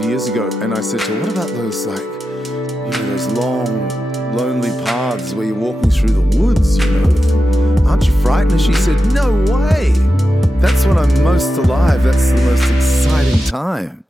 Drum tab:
HH |x-----------x-----------x-----------x-----------x-----------x--x--x--x--x-----------x-----------|x-----------x-----------x-----------x-----------x-----------x--x--x--x--x-----------x-----------|x-----------x-----------x-----------o-----------x-----------x---x---x---------------------------|x-----------x-----------x-----------x-----------x-----------x--x--x--x--x-----------x-----------|
CP |------------------------------------------------x-----------------------------------------------|------------------------------------------------x-----------------------------------------------|------------------------------------------------x-----------------------------------------------|------------------------------------------------x-----------------------------------------------|
BD |------------------------------------------------------------------------------------------------|------------------------------------------------------------------------------------------------|------------------------------------------------------------------------------------------------|o-----------------------------------o-----------------------o-----------------------------------|

HH |x-----------x-----------x-----------x-----------x-----------x--x--x--x--x-----------x-----------|x-----------x-----------x-----------x-----------x-----------x--x--x--x--x-----------x-----------|x-----------x-----------x-----------o-----------x-----------x---x---x---x-----------x---x-------|
CP |------------------------------------------------x-----------------------------------------------|------------------------------------------------x-----------------------------------------------|------------------------------------------------x-----------------------------------------------|
BD |o-----------o-----------------------------------------------------------------------------------|o-----------------------------------o-----------------------o-----------------------------------|o-----------o-----------------------------------------------------------------------o-----------|